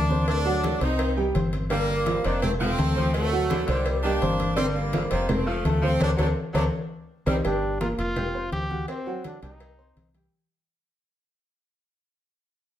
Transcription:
Already playing: fingered electric bass D2, horn section A#3 D4
0.09 grand piano C4 C5 C6, high conga
0.28 horn section A3 D4, cowbell, high conga
0.45 grand piano F#3 F#4 F#5, high conga
0.64 cowbell, high conga
0.81 fingered electric bass C2, grand piano C4 C5 C6, horn section C4 D#4, cowbell, high conga
0.99 cowbell, high conga
1.17 grand piano G3 G4 G5, high conga
1.34 fingered electric bass G1, grand piano C4 C5 C6, cowbell, high conga
1.53 cowbell, high conga
1.70 grand piano D3 D4 D5, saxophone section G3, horn section G3 A#3, cowbell, high conga
1.89 high conga
2.06 saxophone section D3, grand piano F3 F4 F5, cowbell, high conga
2.24 fingered electric bass F1, saxophone section D#3, horn section A#3 D4, grand piano C4 C5 C6, cowbell, high conga
2.42 horn section A3 C4, cowbell, high conga, low conga
2.60 saxophone section F3, horn section A3 C4, grand piano F4 F5 F6, high conga, low conga
2.78 fingered electric bass D2, grand piano A3 A4 A5, cowbell, high conga
2.96 saxophone section F3, grand piano C4 C5 C6, high conga
3.14 horn section F#3 A3, cowbell, high conga
3.32 grand piano F#3 F#4 F#5, high conga
3.50 saxophone section D3, cowbell, high conga
3.67 fingered electric bass C2, saxophone section D3, horn section D#3 G3, grand piano C4 C5 C6, cowbell, high conga
3.86 cowbell, high conga
4.02 saxophone section D#3, grand piano G3 G4 G5, horn section A#3 D4, high conga
4.22 fingered electric bass G1, grand piano C4 C5 C6, cowbell, high conga
4.40 cowbell, high conga
4.56 grand piano D3 D4 D5, saxophone section G3, horn section G3 C4, cowbell, high conga
4.75 horn section G3 A#3, high conga
4.93 saxophone section D3, grand piano F3 F4 F5, cowbell, high conga
5.11 fingered electric bass F1, saxophone section D#3, horn section G3 A#3, grand piano C4 C5 C6, cowbell
5.29 horn section A3 C4, cowbell, high conga, low conga
5.46 saxophone section F3, horn section F3 A3, grand piano F4 F5 F6, high conga
5.64 fingered electric bass D2, grand piano A3 A4 A5, cowbell, high conga
5.82 saxophone section F3, horn section A3 C4, grand piano C4 C5 C6, high conga
5.99 fingered electric bass D2, saxophone section C3 D3 F#3, horn section A3 C4 D4, grand piano A4 C5 D5, cowbell, high conga
6.17 fingered electric bass D2, saxophone section C3 D3 F#3, horn section A3 C4 D4, grand piano A4 C5 D5, cowbell, high conga
6.53 fingered electric bass D2, saxophone section C3 D3 F#3, horn section A3 C4 D4, grand piano A4 C5 D5, cowbell, high conga
7.26 fingered electric bass C2, saxophone section C3 D#3 G3, horn section D#3 G3 C4, grand piano D#4 G4 C5, cowbell, high conga
7.44 fingered electric bass G1, grand piano G3 G4 G5, trombone D4, cowbell
7.63 high conga
7.80 grand piano A#3 A#4 A#5, trombone F4, cowbell, high conga
7.98 fingered electric bass F1, trombone F4, cowbell, high conga
8.16 grand piano G4 G5 G6, cowbell, high conga, low conga
8.34 grand piano C4 C5 C6, high conga
8.52 fingered electric bass D2, trombone G4, cowbell, high conga
8.70 grand piano F#4 F#5 F#6, high conga
8.88 grand piano C4 C5 C6, trombone C4, cowbell, high conga
9.06 grand piano F#3 F#4 F#5, high conga
9.24 trombone D4, cowbell, high conga
9.42 fingered electric bass C2, grand piano G3 G4 G5, trombone D#4, cowbell, high conga
9.60 cowbell, high conga
9.78 grand piano C4 C5 C6, high conga
9.96 fingered electric bass C2, cowbell, high conga
10.14 grand piano G3 G4 G5, cowbell, high conga

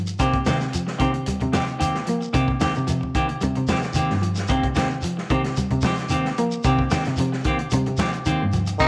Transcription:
Already playing: clean electric guitar F3
0.07 closed hi-hat, shekere
0.19 clean electric guitar C3 D#3 A#3 C4 G4, cello C3, kick, closed hi-hat, shekere
0.33 kick, closed hi-hat
0.46 cello C3, clean electric guitar D#3 A#3 C4 G4, snare, closed hi-hat, high conga, shekere
0.59 muted clean electric guitar stroke, snare, shekere
0.72 clean electric guitar F3, muted clean electric guitar stroke, closed hi-hat, shekere
0.87 muted clean electric guitar stroke, snare
0.98 cello C3, clean electric guitar D#3 A#3 C4 G4, kick, closed hi-hat, shekere
1.13 muted clean electric guitar stroke, closed hi-hat
1.26 clean electric guitar G3, closed hi-hat, high conga, shekere
1.40 cello C3, muted clean electric guitar stroke, closed hi-hat, high conga
1.52 clean electric guitar D#3 F3 A#3 C4 G4, snare, closed hi-hat, high conga, shekere
1.66 muted clean electric guitar stroke, closed hi-hat, shekere
1.79 clean electric guitar D#3 A#3 C4 G4, closed hi-hat, high conga, shekere
1.95 snare
2.06 clean electric guitar F3, cello A#3, muted clean electric guitar stroke, closed hi-hat, shekere
2.21 muted clean electric guitar stroke, shekere
2.33 cello C3, clean electric guitar C3 D#3 A#3 C4 G4, kick, closed hi-hat, shekere
2.48 kick
2.60 clean electric guitar D#3 A#3 C4 G4, snare, closed hi-hat, high conga, shekere
2.74 cello C3, muted clean electric guitar stroke, closed hi-hat, shekere
2.87 cello C3, clean electric guitar F3, muted clean electric guitar stroke, closed hi-hat, shekere
3.01 muted clean electric guitar stroke, high conga
3.15 clean electric guitar D#3 A#3 C4 G4, kick, closed hi-hat, shekere
3.28 muted clean electric guitar stroke, closed hi-hat
3.41 cello C3, clean electric guitar G3, closed hi-hat, high conga, shekere
3.55 cello C3, muted clean electric guitar stroke, closed hi-hat
3.67 clean electric guitar D#3 F3 A#3 C4 G4, snare, closed hi-hat, high conga, shekere
3.82 muted clean electric guitar stroke, snare, closed hi-hat, shekere
3.94 cello C3, clean electric guitar D#3 A#3 C4 G4, closed hi-hat, high conga, shekere
4.10 cello G2, snare
4.22 clean electric guitar F3, muted clean electric guitar stroke, closed hi-hat, shekere
4.35 muted clean electric guitar stroke, snare, closed hi-hat, shekere
4.48 clean electric guitar C3 D#3 A#3 C4 G4, cello C3, kick, closed hi-hat, shekere
4.63 kick, closed hi-hat
4.75 cello C3, clean electric guitar D#3 A#3 C4 G4, snare, closed hi-hat, high conga, shekere
4.89 muted clean electric guitar stroke, shekere
5.02 clean electric guitar F3, muted clean electric guitar stroke, closed hi-hat, shekere
5.17 muted clean electric guitar stroke, snare
5.29 cello C3, clean electric guitar D#3 A#3 C4 G4, kick, closed hi-hat, shekere
5.44 muted clean electric guitar stroke, snare, closed hi-hat
5.56 clean electric guitar G3, closed hi-hat, high conga, shekere
5.71 cello C3, muted clean electric guitar stroke, closed hi-hat, high conga
5.82 clean electric guitar F3 C4 G4, snare, closed hi-hat, high conga, shekere
5.96 muted clean electric guitar stroke, snare, closed hi-hat, shekere
6.09 clean electric guitar D#3 A#3 C4 G4, closed hi-hat, high conga, shekere
6.25 snare
6.37 clean electric guitar F3, cello A#3, muted clean electric guitar stroke, closed hi-hat, shekere
6.51 muted clean electric guitar stroke, shekere
6.63 clean electric guitar C3 D#3 A#3 C4 G4, cello C3, kick, closed hi-hat, shekere
6.79 kick
6.91 clean electric guitar D#3 A#3 C4 G4, snare, closed hi-hat, high conga, shekere
7.04 cello C3, muted clean electric guitar stroke, snare, closed hi-hat, shekere
7.16 cello C3, clean electric guitar F3, muted clean electric guitar stroke, closed hi-hat, shekere
7.32 muted clean electric guitar stroke, snare
7.43 clean electric guitar D#3 A#3 C4 G4, kick, closed hi-hat, shekere
7.59 muted clean electric guitar stroke, closed hi-hat
7.71 cello C3, clean electric guitar G3, closed hi-hat, high conga, shekere
7.86 cello C3, muted clean electric guitar stroke, closed hi-hat
7.97 clean electric guitar D#3 F3 A#3 C4 G4, snare, closed hi-hat, high conga, shekere
8.13 muted clean electric guitar stroke, closed hi-hat, shekere
8.25 cello C3, clean electric guitar D#3 A#3 C4 G4, closed hi-hat, high conga, shekere
8.42 cello G2
8.52 clean electric guitar F3, muted clean electric guitar stroke, closed hi-hat, high conga, shekere
8.67 muted clean electric guitar stroke, closed hi-hat, shekere
8.79 clean electric guitar C3 D#3 A#3 C4 G4, cello C3, trombone D#3, tenor saxophone D#4, kick, crash, shekere

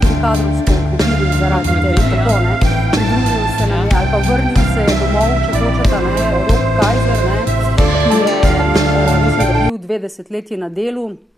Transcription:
0.02 steel-string acoustic guitar D2 D3 A3 D4 F4, picked electric bass D2, kick, closed hi-hat
0.34 steel-string acoustic guitar A3, closed hi-hat
0.66 picked electric bass D2, steel-string acoustic guitar D3, kick, closed hi-hat
0.99 picked electric bass D2, steel-string acoustic guitar E2, accordion F5, snare, closed hi-hat
1.32 steel-string acoustic guitar F2, closed hi-hat
1.64 picked electric bass E2, steel-string acoustic guitar G2, accordion F5, closed hi-hat
1.97 picked electric bass A1, steel-string acoustic guitar A2 C4, accordion E5, kick, closed hi-hat
2.29 steel-string acoustic guitar A3, accordion F5, closed hi-hat
2.61 picked electric bass A1, steel-string acoustic guitar E3, accordion G5, kick, closed hi-hat
2.93 picked electric bass A1, steel-string acoustic guitar G2, accordion A5, snare, closed hi-hat
3.26 steel-string acoustic guitar A2, closed hi-hat
3.58 picked electric bass A1, closed hi-hat
3.90 picked electric bass C2, steel-string acoustic guitar C3 E3 G3 C4, accordion G5, kick, closed hi-hat
4.23 steel-string acoustic guitar G3, closed hi-hat
4.56 picked electric bass C2, steel-string acoustic guitar E3, accordion F5, kick, closed hi-hat
4.88 picked electric bass C2, steel-string acoustic guitar C4, accordion E5, snare, closed hi-hat
5.20 steel-string acoustic guitar C3, closed hi-hat
5.52 picked electric bass A#1, steel-string acoustic guitar E4, accordion D5, closed hi-hat
5.85 picked electric bass A1, steel-string acoustic guitar A2 C4, accordion C5, kick, closed hi-hat
6.17 steel-string acoustic guitar A3, closed hi-hat
6.49 picked electric bass A1, steel-string acoustic guitar E3, kick, closed hi-hat
6.81 picked electric bass A1, steel-string acoustic guitar A2, snare, closed hi-hat
7.14 closed hi-hat
7.45 picked electric bass A1, steel-string acoustic guitar C3, accordion E5, closed hi-hat
7.77 steel-string acoustic guitar D2 F4, upright piano D2 D3 A3 D4 F4 D5, picked electric bass D2, twelve-string acoustic guitar D3 A3 D4 F4 A4, ukulele A4, accordion D5, kick, crash
7.95 ukulele D5
8.10 steel-string acoustic guitar G3, twelve-string acoustic guitar A3 D4 F4 A4, ukulele A5, closed hi-hat
8.26 steel-string acoustic guitar A3, twelve-string acoustic guitar D4 F4 A4, ukulele A4
8.42 picked electric bass D2, steel-string acoustic guitar D3 D4, ukulele D5, accordion F5, kick, closed hi-hat
8.58 twelve-string acoustic guitar D4 F4 A4, ukulele A5
8.74 picked electric bass D2, twelve-string acoustic guitar D3 A3 D4 F4 A4, upright piano A3 D4 F4 D5, steel-string acoustic guitar A3, ukulele A4, snare, closed hi-hat
9.06 steel-string acoustic guitar A2 D4, twelve-string acoustic guitar A3 D4 F4 A4, ukulele A5, closed hi-hat
9.22 twelve-string acoustic guitar D4 F4 A4, ukulele A4
9.39 picked electric bass A#1, ukulele D5, accordion G5, closed hi-hat
9.54 twelve-string acoustic guitar D4 F4 A4, ukulele A5

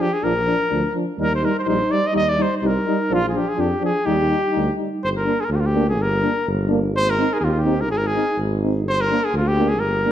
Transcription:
0.01 trumpet G4
0.14 trumpet G#4
0.23 tuba A#1, trombone F3, french horn D4, trumpet A#4
0.45 trombone F3, french horn D4
0.70 tuba D2, trombone F3, french horn D4
0.94 trombone F3, french horn D4
1.18 tuba D#2, trombone G3, french horn D#4, trumpet A#4
1.35 trumpet C5
1.43 trombone G3, french horn D#4, trumpet A#4
1.59 trumpet C5
1.66 tuba A#1, trombone G3, french horn D#4, trumpet C5
1.89 trombone G3, french horn D#4, trumpet D5
2.07 trumpet D#5
2.13 tuba D#2, trombone G3, french horn D#4, trumpet D#5
2.29 trumpet D5
2.38 trombone G3, french horn D#4
2.42 trumpet C5
2.57 trumpet C5
2.62 tuba C2, trombone G3, french horn D#4
2.67 trumpet A#4
2.87 trombone G3, french horn D#4
3.10 tuba A#1, trombone F3, french horn D4
3.14 trumpet F4
3.29 trumpet G#4
3.34 trombone F3, french horn D4, trumpet G4
3.49 trumpet G#4
3.56 tuba F2, trombone F3, french horn D4, trumpet G4
3.81 trombone F3, french horn D4, trumpet G#4
4.06 tuba D#2, trombone G3, french horn D#4, trumpet G4
4.29 trombone G3, french horn D#4
4.52 tuba D2, trombone G3, french horn D#4
4.76 trombone G3, french horn D#4
5.03 tuba G1, trumpet C5
5.17 trumpet A#4
5.25 trombone A#3, french horn D4
5.41 trumpet G#4 A#4
5.49 tuba D2, trumpet F4
5.56 trumpet G4
5.60 trumpet F4
5.66 trumpet G4
5.75 trombone A#3, french horn D4
5.89 trumpet G#4
5.98 tuba G1
6.02 trumpet A#4
6.23 trombone A#3, french horn D4
6.47 tuba G1
6.68 trombone A#3, french horn D4
6.94 tuba G#1, trumpet C5
7.10 trumpet A#4
7.17 trombone C4, french horn D#4
7.33 trumpet G#4 A#4
7.40 tuba D#2, trumpet G#4
7.44 trumpet F4
7.48 trumpet F4 G4
7.57 trumpet G4
7.65 trombone C4, french horn D#4
7.81 trumpet A#4
7.89 tuba G#1, trumpet G#4
7.98 trumpet A#4
8.07 trumpet G#4
8.15 trombone C4, french horn D#4
8.37 tuba G#1
8.63 trombone C4, french horn D#4
8.85 tuba G1, trumpet C5
9.01 trumpet A#4
9.10 trombone A#3, french horn D4
9.24 trumpet G#4
9.33 tuba D2, trumpet F4
9.48 trumpet G4
9.58 trombone A#3, french horn D4
9.68 trumpet G#4
9.80 tuba G1, trumpet A#4
10.04 trombone A#3, french horn D4

